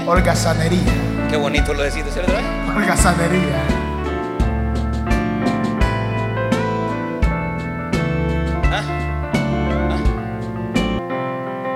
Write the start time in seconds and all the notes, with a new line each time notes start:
Already playing: C#4 E4 E5
0.16 A1 A2 F#5, kick, snare
0.34 snare
0.52 snare
0.86 E3 A3 C#4 E4 E5, kick, snare, hi-hat pedal
1.23 snare
1.57 E1 E2 F#5, kick, snare
1.75 snare
1.93 snare
2.27 E3 A3 C#4 E4 C#5, kick, snare, hi-hat pedal
2.63 C#4 E4, snare
2.98 D2 D3 E5, kick, snare
3.17 snare
3.34 D5, snare
3.68 D3 A3 D4 F#4 B4, kick, snare, hi-hat pedal
3.98 F#4
4.04 D4 F#4 A4, snare
4.22 snare
4.40 C#2 A2, kick, snare
4.75 snare
4.93 snare
5.10 B1 D3 A3 D4 F#4 D5, kick, snare, hi-hat pedal
5.46 snare
5.63 snare
5.81 A1 A2 E4 A4 B4, kick, snare, crash
6.17 snare
6.52 E3 A3 B3 E4 B4, snare, hi-hat pedal
6.87 B3 E4, snare
7.22 B1 E2 A4, kick, snare
7.58 snare
7.93 C#2 E3 A3 B3 E4 A4, snare, hi-hat pedal
8.28 B3 E4, snare
8.46 snare
8.63 D2 D3 E5, kick, snare
8.99 snare
9.33 C#2 F#3 A3 D4 E4 A4 D5 F#5, snare, hi-hat pedal
9.58 F#4
9.70 F#5, snare
10.05 B1 A2, kick, snare
10.41 snare
10.76 A1 F#3 A3 D4 E4 D5, snare, hi-hat pedal